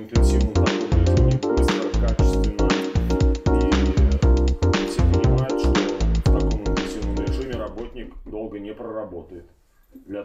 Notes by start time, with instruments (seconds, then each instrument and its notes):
0.15 analog synth bass C2, tine electric piano D4 F4 G4 A#4, kick, closed hi-hat
0.30 closed hi-hat
0.41 closed hi-hat
0.55 analog synth bass F2, tine electric piano D4 F4 G4 A#4, closed hi-hat
0.66 snare, clap, closed hi-hat
0.81 closed hi-hat
0.92 analog synth bass F2, kick, closed hi-hat
1.06 tine electric piano D4 F4 G4 C5, closed hi-hat
1.17 analog synth bass C3, kick, closed hi-hat
1.31 closed hi-hat
1.43 tine electric piano D4 F4 G4 A4, closed hi-hat
1.50 tine electric piano A#4
1.57 analog synth bass C2, closed hi-hat
1.68 snare, clap, closed hi-hat
1.82 closed hi-hat
1.94 analog synth bass A1, closed hi-hat
2.08 closed hi-hat
2.19 analog synth bass G#1, tine electric piano C#4 D#4 F#4 A#4, kick, closed hi-hat
2.33 closed hi-hat
2.44 closed hi-hat
2.58 analog synth bass G#1, tine electric piano C#4 D#4 F#4 A#4, closed hi-hat
2.70 snare, clap, closed hi-hat
2.84 closed hi-hat
2.95 analog synth bass A#1, kick, closed hi-hat
3.10 tine electric piano C#4 D#4 F#4 A#4, closed hi-hat
3.20 kick, closed hi-hat
3.35 closed hi-hat
3.46 analog synth bass A#1, tine electric piano C#4 D#4 F#4 A#4, kick, closed hi-hat
3.61 closed hi-hat
3.71 analog synth bass C2, snare, clap, closed hi-hat
3.86 closed hi-hat
3.97 analog synth bass C#2, kick, closed hi-hat
4.12 closed hi-hat
4.22 analog synth bass C2, tine electric piano D4 F4 G4 A#4, kick, closed hi-hat
4.37 closed hi-hat
4.48 closed hi-hat
4.62 analog synth bass F2, tine electric piano D4 F4 G4 A#4, closed hi-hat
4.73 snare, clap, closed hi-hat
4.88 closed hi-hat
4.99 analog synth bass F2, kick, closed hi-hat
5.13 tine electric piano D4 F4 G4 A#4, closed hi-hat
5.24 analog synth bass C3, kick, closed hi-hat
5.38 closed hi-hat
5.49 tine electric piano D4 F4 G4 A#4, closed hi-hat
5.64 analog synth bass C2, closed hi-hat
5.75 snare, clap, closed hi-hat
5.89 closed hi-hat
6.00 analog synth bass A1, closed hi-hat
6.15 closed hi-hat
6.26 analog synth bass G#1, tine electric piano C#4 D#4 F#4 A#4, kick, closed hi-hat
6.40 closed hi-hat
6.51 closed hi-hat
6.65 analog synth bass G#1, tine electric piano C#4 D#4 F#4 A#4, closed hi-hat
6.77 snare, clap, closed hi-hat
6.91 closed hi-hat
7.02 analog synth bass A#1, closed hi-hat
7.16 tine electric piano C#4 D#4 F#4 A#4, closed hi-hat
7.27 kick, closed hi-hat
7.42 closed hi-hat
7.53 analog synth bass A#1, tine electric piano C#4 D#4 F#4 A#4, kick, closed hi-hat
7.67 closed hi-hat
7.78 analog synth bass C2, snare, clap, closed hi-hat
7.92 closed hi-hat
8.04 analog synth bass A1, kick, open hi-hat
8.18 closed hi-hat